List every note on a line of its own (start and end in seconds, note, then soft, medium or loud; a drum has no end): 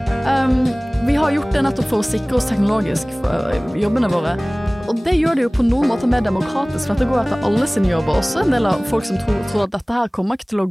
0.06 0.89 G1 loud
0.06 0.84 G3 medium
0.06 0.49 G3 medium
0.06 0.39 A#3 loud
0.06 0.49 D#4 medium
0.06 0.84 G4 medium
0.06 0.49 G4 medium
0.06 0.84 A#4 medium
0.06 0.84 D5 medium
0.06 0.85 F5 medium
0.06 kick loud
0.06 closed hi-hat loud
0.06 muted conga soft
0.06 low conga medium
0.22 closed hi-hat medium
0.22 tambourine soft
0.22 muted conga soft
0.36 0.70 C4 loud
0.36 closed hi-hat medium
0.36 tambourine soft
0.50 kick medium
0.50 closed hi-hat medium
0.50 high conga medium
0.65 1.26 A#3 medium
0.65 snare loud
0.65 tambourine medium
0.65 high conga medium
0.81 closed hi-hat medium
0.81 muted conga soft
0.93 1.16 G1 medium
0.93 kick medium
0.93 closed hi-hat medium
0.93 tambourine soft
0.93 high conga medium
0.93 low conga medium
1.08 kick loud
1.08 closed hi-hat medium
1.08 tambourine soft
1.21 1.45 G2 loud
1.21 1.99 G3 medium
1.21 1.84 G3 loud
1.21 1.99 G4 medium
1.21 1.99 A#4 medium
1.21 1.99 D5 medium
1.21 1.29 F5 medium
1.21 closed hi-hat medium
1.21 tambourine soft
1.21 muted conga soft
1.29 2.03 G5 medium
1.37 closed hi-hat medium
1.37 tambourine soft
1.37 muted conga soft
1.51 1.73 A#1 medium
1.51 kick loud
1.51 closed hi-hat medium
1.51 tambourine medium
1.66 closed hi-hat medium
1.80 1.92 G1 medium
1.80 2.28 D#4 medium
1.80 snare loud
1.80 tambourine medium
1.80 muted conga soft
1.80 high conga medium
1.94 closed hi-hat medium
1.94 low conga medium
2.08 2.30 B1 medium
2.08 open hi-hat medium
2.08 tambourine soft
2.23 2.38 C4 medium
2.23 closed hi-hat soft
2.37 3.24 C2 loud
2.37 3.14 C4 medium
2.37 2.69 C4 medium
2.37 3.15 G4 medium
2.37 3.15 A#4 medium
2.37 3.15 D5 medium
2.37 3.15 D#5 medium
2.37 kick loud
2.37 closed hi-hat medium
2.37 muted conga soft
2.37 low conga medium
2.53 closed hi-hat soft
2.53 tambourine soft
2.53 muted conga soft
2.66 2.99 D4 loud
2.66 closed hi-hat medium
2.66 tambourine soft
2.81 closed hi-hat medium
2.81 tambourine soft
2.81 high conga medium
2.95 3.27 C4 medium
2.95 snare loud
2.95 tambourine medium
2.95 high conga medium
3.11 closed hi-hat medium
3.11 muted conga soft
3.24 3.46 D2 medium
3.24 3.84 A#3 medium
3.24 kick medium
3.24 closed hi-hat medium
3.24 tambourine soft
3.24 high conga medium
3.24 low conga medium
3.39 closed hi-hat medium
3.51 4.29 C4 medium
3.51 4.29 G4 medium
3.51 4.29 A#4 medium
3.51 4.29 D5 medium
3.51 4.30 D#5 medium
3.51 kick medium
3.51 closed hi-hat medium
3.51 tambourine medium
3.68 muted fingered electric bass stroke medium
3.68 snare soft
3.68 closed hi-hat medium
3.68 muted conga soft
3.81 4.04 D#2 medium
3.81 3.96 G4 medium
3.81 3.96 D5 medium
3.81 closed hi-hat medium
3.81 tambourine soft
3.97 4.10 G4 medium
3.97 4.09 C5 medium
3.97 closed hi-hat medium
4.09 4.32 G3 medium
4.09 4.25 F4 medium
4.09 4.25 A#4 medium
4.09 muted fingered electric bass stroke soft
4.09 snare loud
4.09 tambourine medium
4.09 muted conga soft
4.09 high conga medium
4.25 4.36 C2 medium
4.25 4.53 D4 medium
4.25 4.53 G4 medium
4.25 closed hi-hat soft
4.25 tambourine soft
4.25 low conga medium
4.32 4.41 G3 medium
4.38 4.83 F1 loud
4.38 5.31 F3 medium
4.38 4.97 G#3 loud
4.38 5.31 F4 medium
4.38 5.31 G4 medium
4.38 5.31 G#4 medium
4.38 5.32 D#5 medium
4.38 open hi-hat medium
4.38 tambourine soft
4.53 closed hi-hat soft
4.66 kick loud
4.66 closed hi-hat medium
4.66 muted conga soft
4.66 low conga medium
4.83 closed hi-hat medium
4.83 tambourine soft
4.83 muted conga soft
4.96 closed hi-hat medium
4.96 tambourine medium
5.11 kick loud
5.11 closed hi-hat medium
5.11 tambourine soft
5.11 high conga medium
5.25 snare loud
5.25 tambourine medium
5.25 muted conga soft
5.25 high conga medium
5.42 closed hi-hat medium
5.54 kick medium
5.54 closed hi-hat medium
5.54 tambourine soft
5.54 high conga medium
5.54 low conga medium
5.69 kick medium
5.69 snare soft
5.69 closed hi-hat medium
5.69 tambourine soft
5.82 6.59 F3 medium
5.82 6.60 F4 medium
5.82 6.60 G4 medium
5.82 6.60 G#4 medium
5.82 6.60 D#5 loud
5.82 closed hi-hat medium
5.82 tambourine medium
5.98 muted fingered electric bass stroke soft
5.98 snare soft
5.98 closed hi-hat soft
5.98 tambourine soft
5.98 muted conga soft
6.11 6.33 F1 loud
6.11 6.27 G#4 medium
6.11 6.26 D5 medium
6.11 kick loud
6.11 closed hi-hat medium
6.11 tambourine soft
6.26 6.39 G4 medium
6.26 6.39 C5 medium
6.26 closed hi-hat medium
6.40 6.55 D#4 medium
6.40 6.85 D#4 loud
6.40 6.55 G#4 medium
6.40 snare loud
6.40 tambourine medium
6.40 muted conga soft
6.40 high conga medium
6.55 6.96 D4 medium
6.55 6.96 G4 medium
6.55 closed hi-hat medium
6.55 low conga medium
6.69 6.91 F#1 loud
6.69 open hi-hat medium
6.69 tambourine soft
6.84 6.98 D4 loud
6.84 closed hi-hat soft
6.97 7.80 G1 loud
6.97 7.75 G3 medium
6.97 7.25 C4 loud
6.97 7.75 G4 medium
6.97 7.75 A#4 medium
6.97 7.76 D5 medium
6.97 7.76 F5 medium
6.97 kick loud
6.97 closed hi-hat medium
6.97 muted conga soft
6.97 low conga medium
7.13 closed hi-hat medium
7.13 tambourine soft
7.13 muted conga soft
7.26 7.87 D4 loud
7.26 closed hi-hat medium
7.26 tambourine soft
7.41 closed hi-hat medium
7.41 tambourine soft
7.41 high conga medium
7.56 7.71 C5 medium
7.56 7.70 F5 medium
7.56 snare loud
7.56 tambourine medium
7.56 muted conga soft
7.56 high conga medium
7.71 7.99 G4 medium
7.71 7.98 D5 medium
7.71 closed hi-hat medium
7.71 muted conga soft
7.84 8.07 G#1 medium
7.84 8.14 A#3 medium
7.84 kick medium
7.84 closed hi-hat medium
7.84 tambourine soft
7.84 high conga medium
7.84 low conga medium
7.99 8.13 G4 medium
7.99 8.13 C5 medium
7.99 closed hi-hat medium
8.12 8.90 G3 medium
8.12 8.45 C4 loud
8.12 8.29 F4 medium
8.12 8.90 G4 medium
8.12 8.28 A#4 medium
8.12 8.91 A#4 medium
8.12 8.91 D5 medium
8.12 8.91 F5 medium
8.12 kick medium
8.12 closed hi-hat medium
8.12 tambourine soft
8.12 muted conga soft
8.28 9.12 D4 medium
8.28 9.11 G4 medium
8.28 muted fingered electric bass stroke soft
8.28 snare soft
8.28 closed hi-hat soft
8.41 8.64 A#1 medium
8.41 8.71 D4 loud
8.41 closed hi-hat medium
8.41 tambourine medium
8.57 closed hi-hat medium
8.71 9.02 D4 loud
8.71 muted fingered electric bass stroke soft
8.71 snare loud
8.71 tambourine medium
8.71 muted conga soft
8.71 high conga medium
8.86 8.97 D2 medium
8.86 closed hi-hat medium
8.86 tambourine soft
8.86 low conga medium
9.00 9.29 A#3 medium
9.00 open hi-hat medium
9.00 tambourine soft
9.14 9.26 F#1 loud
9.14 closed hi-hat soft
9.27 9.65 G1 loud
9.27 9.65 G3 medium
9.27 9.60 A#3 medium
9.27 9.65 D#4 medium
9.27 9.65 G4 medium
9.27 9.65 A#4 medium
9.27 9.65 D5 medium
9.27 9.65 F5 medium
9.27 kick loud
9.27 closed hi-hat loud
9.27 low conga medium
9.44 closed hi-hat medium
9.44 tambourine soft
9.44 muted conga soft
9.57 9.65 G#3 loud
9.57 closed hi-hat medium
9.57 tambourine soft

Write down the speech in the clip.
Um, vi har gjort det nettopp for å sikre oss teknologisk for øh, jobbene våre. Og det gjør det jo på noen måter mer demokratisk, for dette går etter alle sine jobber. Også en del av folk som tror, tror at dette her kommer ikke til å